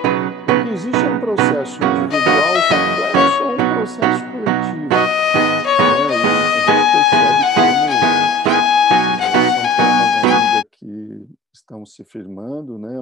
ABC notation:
X:1
M:4/4
L:1/8
Q:"Swing" 1/4=135
K:Bmix
V:1 name="Fiddle"
z8 | z d2 e d2 c z | z6 d2- | d c2 d3 g2- |
g f2 g3 g2- | g f2 g3 g2 |]
V:2 name="Hollow-body jazz guitar"
[B,,C,F,B,DB] z [B,,C,F,B,DB] z [B,,C,F,B,DB] z [B,,C,F,B,DB] z | [F,,C,E,^A,CF] z [F,,C,E,A,CF] z [F,,C,E,A,CF] z [F,,C,E,A,CF] z | [B,,F,B,DF] z [B,,F,B,DF] z [B,,F,B,DF] z [B,,F,B,DF] z | [G,,D,G,B,DG] z [G,,D,G,B,DG] z [G,,D,G,B,DG] z [G,,D,G,B,DG] z |
[G,,D,G,B,EG] z [G,,D,G,B,EG] z [G,,D,G,B,EG] z [G,,D,G,B,EG] z | [B,,F,B,DF] z [B,,F,B,DF] z [B,,F,B,DF] z [B,,F,B,DF] z |]